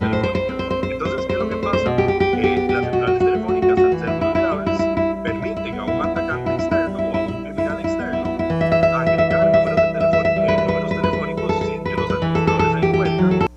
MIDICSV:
0, 0, Header, 1, 2, 480
1, 0, Start_track
1, 0, Key_signature, 1, "minor"
1, 0, Tempo, 931677
1, 10, Time_signature, 4, 2, 24, 8
1, 1450, Tempo, 1088929
1, 1930, Tempo, 1188119
1, 2890, Tempo, 1100917
1, 3850, Tempo, 937500
1, 6403, End_track
2, 0, Start_track
2, 0, Title_t, "Nylon-string guitar"
2, 0, Program_c, 0, 24
2, 2, Note_on_c, 0, 45, 61
2, 66, Note_on_c, 0, 72, 64
2, 115, Note_off_c, 0, 72, 0
2, 120, Note_off_c, 0, 45, 0
2, 121, Note_on_c, 0, 72, 75
2, 173, Note_off_c, 0, 72, 0
2, 180, Note_on_c, 0, 72, 82
2, 243, Note_off_c, 0, 72, 0
2, 251, Note_on_c, 0, 60, 46
2, 305, Note_on_c, 0, 72, 67
2, 357, Note_off_c, 0, 72, 0
2, 363, Note_on_c, 0, 72, 70
2, 421, Note_off_c, 0, 72, 0
2, 427, Note_on_c, 0, 72, 66
2, 487, Note_off_c, 0, 72, 0
2, 542, Note_on_c, 0, 72, 64
2, 601, Note_off_c, 0, 72, 0
2, 607, Note_on_c, 0, 72, 63
2, 661, Note_off_c, 0, 72, 0
2, 667, Note_on_c, 0, 72, 72
2, 723, Note_on_c, 0, 57, 43
2, 725, Note_off_c, 0, 72, 0
2, 780, Note_on_c, 0, 72, 57
2, 832, Note_off_c, 0, 72, 0
2, 838, Note_on_c, 0, 72, 68
2, 886, Note_off_c, 0, 72, 0
2, 893, Note_on_c, 0, 72, 70
2, 954, Note_off_c, 0, 72, 0
2, 957, Note_off_c, 0, 57, 0
2, 958, Note_on_c, 0, 47, 63
2, 959, Note_off_c, 0, 60, 0
2, 1021, Note_on_c, 0, 67, 70
2, 1067, Note_off_c, 0, 67, 0
2, 1072, Note_off_c, 0, 47, 0
2, 1073, Note_on_c, 0, 67, 66
2, 1129, Note_off_c, 0, 67, 0
2, 1135, Note_on_c, 0, 67, 71
2, 1196, Note_off_c, 0, 67, 0
2, 1200, Note_on_c, 0, 59, 43
2, 1255, Note_on_c, 0, 67, 60
2, 1316, Note_off_c, 0, 67, 0
2, 1322, Note_on_c, 0, 67, 65
2, 1380, Note_off_c, 0, 67, 0
2, 1386, Note_on_c, 0, 67, 66
2, 1450, Note_off_c, 0, 67, 0
2, 1451, Note_off_c, 0, 59, 0
2, 1454, Note_on_c, 0, 47, 48
2, 1500, Note_on_c, 0, 66, 56
2, 1558, Note_off_c, 0, 66, 0
2, 1562, Note_off_c, 0, 47, 0
2, 1564, Note_on_c, 0, 66, 56
2, 1616, Note_off_c, 0, 66, 0
2, 1621, Note_on_c, 0, 66, 64
2, 1681, Note_off_c, 0, 66, 0
2, 1684, Note_on_c, 0, 57, 32
2, 1745, Note_on_c, 0, 66, 48
2, 1800, Note_off_c, 0, 66, 0
2, 1806, Note_on_c, 0, 66, 52
2, 1866, Note_off_c, 0, 66, 0
2, 1871, Note_on_c, 0, 66, 64
2, 1932, Note_off_c, 0, 57, 0
2, 1932, Note_off_c, 0, 66, 0
2, 1935, Note_on_c, 0, 52, 47
2, 1998, Note_on_c, 0, 64, 54
2, 2049, Note_off_c, 0, 52, 0
2, 2050, Note_off_c, 0, 64, 0
2, 2055, Note_on_c, 0, 64, 56
2, 2105, Note_off_c, 0, 64, 0
2, 2110, Note_on_c, 0, 64, 54
2, 2170, Note_off_c, 0, 64, 0
2, 2177, Note_on_c, 0, 55, 39
2, 2238, Note_on_c, 0, 64, 53
2, 2284, Note_off_c, 0, 64, 0
2, 2289, Note_on_c, 0, 64, 54
2, 2350, Note_off_c, 0, 64, 0
2, 2360, Note_on_c, 0, 64, 53
2, 2416, Note_off_c, 0, 64, 0
2, 2483, Note_on_c, 0, 64, 47
2, 2538, Note_off_c, 0, 64, 0
2, 2544, Note_on_c, 0, 64, 48
2, 2596, Note_off_c, 0, 64, 0
2, 2601, Note_on_c, 0, 64, 51
2, 2658, Note_off_c, 0, 64, 0
2, 2666, Note_on_c, 0, 59, 31
2, 2726, Note_on_c, 0, 64, 49
2, 2780, Note_off_c, 0, 64, 0
2, 2792, Note_on_c, 0, 64, 51
2, 2837, Note_off_c, 0, 64, 0
2, 2842, Note_on_c, 0, 64, 53
2, 2895, Note_off_c, 0, 55, 0
2, 2896, Note_off_c, 0, 64, 0
2, 2903, Note_on_c, 0, 47, 37
2, 2970, Note_on_c, 0, 64, 50
2, 3016, Note_off_c, 0, 47, 0
2, 3019, Note_off_c, 0, 64, 0
2, 3024, Note_on_c, 0, 64, 47
2, 3074, Note_off_c, 0, 64, 0
2, 3079, Note_on_c, 0, 64, 54
2, 3137, Note_off_c, 0, 64, 0
2, 3146, Note_on_c, 0, 55, 29
2, 3198, Note_on_c, 0, 64, 39
2, 3257, Note_off_c, 0, 64, 0
2, 3265, Note_on_c, 0, 64, 46
2, 3322, Note_off_c, 0, 64, 0
2, 3327, Note_on_c, 0, 64, 47
2, 3384, Note_off_c, 0, 64, 0
2, 3385, Note_off_c, 0, 59, 0
2, 3457, Note_on_c, 0, 64, 46
2, 3502, Note_off_c, 0, 64, 0
2, 3507, Note_on_c, 0, 64, 49
2, 3566, Note_off_c, 0, 64, 0
2, 3571, Note_on_c, 0, 64, 49
2, 3630, Note_off_c, 0, 64, 0
2, 3638, Note_on_c, 0, 59, 28
2, 3696, Note_on_c, 0, 64, 40
2, 3744, Note_off_c, 0, 64, 0
2, 3749, Note_on_c, 0, 64, 51
2, 3801, Note_off_c, 0, 64, 0
2, 3811, Note_on_c, 0, 64, 51
2, 3855, Note_off_c, 0, 59, 0
2, 3857, Note_off_c, 0, 55, 0
2, 3857, Note_off_c, 0, 64, 0
2, 3858, Note_on_c, 0, 52, 55
2, 3914, Note_on_c, 0, 76, 67
2, 3964, Note_off_c, 0, 76, 0
2, 3970, Note_on_c, 0, 76, 77
2, 4020, Note_off_c, 0, 76, 0
2, 4026, Note_on_c, 0, 76, 88
2, 4086, Note_off_c, 0, 76, 0
2, 4148, Note_on_c, 0, 76, 76
2, 4203, Note_off_c, 0, 76, 0
2, 4209, Note_on_c, 0, 76, 72
2, 4265, Note_off_c, 0, 76, 0
2, 4271, Note_on_c, 0, 76, 78
2, 4328, Note_on_c, 0, 55, 49
2, 4331, Note_off_c, 0, 76, 0
2, 4390, Note_on_c, 0, 76, 75
2, 4449, Note_off_c, 0, 76, 0
2, 4456, Note_on_c, 0, 76, 73
2, 4504, Note_off_c, 0, 76, 0
2, 4510, Note_on_c, 0, 76, 87
2, 4571, Note_off_c, 0, 76, 0
2, 4629, Note_on_c, 0, 76, 69
2, 4687, Note_off_c, 0, 76, 0
2, 4693, Note_on_c, 0, 76, 84
2, 4748, Note_off_c, 0, 76, 0
2, 4754, Note_on_c, 0, 76, 84
2, 4806, Note_off_c, 0, 55, 0
2, 4812, Note_on_c, 0, 55, 46
2, 4813, Note_off_c, 0, 76, 0
2, 4875, Note_on_c, 0, 71, 70
2, 4917, Note_off_c, 0, 71, 0
2, 4923, Note_on_c, 0, 71, 74
2, 4971, Note_off_c, 0, 71, 0
2, 4978, Note_on_c, 0, 71, 77
2, 5043, Note_off_c, 0, 71, 0
2, 5092, Note_on_c, 0, 71, 66
2, 5152, Note_off_c, 0, 71, 0
2, 5158, Note_on_c, 0, 71, 74
2, 5200, Note_off_c, 0, 71, 0
2, 5206, Note_on_c, 0, 71, 70
2, 5275, Note_off_c, 0, 71, 0
2, 5331, Note_on_c, 0, 69, 61
2, 5385, Note_off_c, 0, 69, 0
2, 5391, Note_on_c, 0, 69, 69
2, 5446, Note_off_c, 0, 69, 0
2, 5452, Note_on_c, 0, 69, 75
2, 5518, Note_off_c, 0, 69, 0
2, 5577, Note_on_c, 0, 71, 58
2, 5633, Note_off_c, 0, 71, 0
2, 5639, Note_on_c, 0, 71, 71
2, 5696, Note_off_c, 0, 71, 0
2, 5702, Note_on_c, 0, 71, 80
2, 5746, Note_off_c, 0, 55, 0
2, 5750, Note_off_c, 0, 52, 0
2, 5763, Note_on_c, 0, 52, 68
2, 5765, Note_off_c, 0, 71, 0
2, 5831, Note_on_c, 0, 69, 74
2, 5888, Note_off_c, 0, 69, 0
2, 5894, Note_on_c, 0, 69, 81
2, 5950, Note_off_c, 0, 69, 0
2, 5956, Note_on_c, 0, 69, 93
2, 6012, Note_off_c, 0, 69, 0
2, 6074, Note_on_c, 0, 67, 73
2, 6124, Note_off_c, 0, 67, 0
2, 6130, Note_on_c, 0, 67, 72
2, 6184, Note_off_c, 0, 67, 0
2, 6190, Note_on_c, 0, 67, 80
2, 6249, Note_off_c, 0, 67, 0
2, 6258, Note_on_c, 0, 54, 51
2, 6323, Note_on_c, 0, 69, 69
2, 6365, Note_off_c, 0, 69, 0
2, 6371, Note_on_c, 0, 69, 82
2, 6403, Note_off_c, 0, 52, 0
2, 6403, Note_off_c, 0, 54, 0
2, 6403, Note_off_c, 0, 69, 0
2, 6403, End_track
0, 0, End_of_file